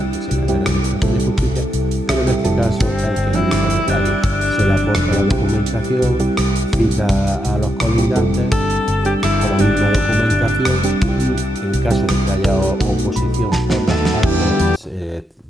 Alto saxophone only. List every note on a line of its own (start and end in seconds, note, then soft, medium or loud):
2.81 3.36 C4 medium
3.35 3.91 E4 loud
3.89 4.24 D4 medium
4.25 5.27 D4 medium
8.52 9.02 A4 loud
9.06 9.14 G4 medium
9.24 9.62 E4 medium
9.60 11.03 D4 loud
13.90 14.27 A4 medium
14.25 14.76 G4 loud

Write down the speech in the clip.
ante el secretario de Administración de Justicia, pero en este caso el que realiza el notario. Se le aporta la documentación, cita a los colindantes con la misma documentación y en caso de que haya oposición por las partes, se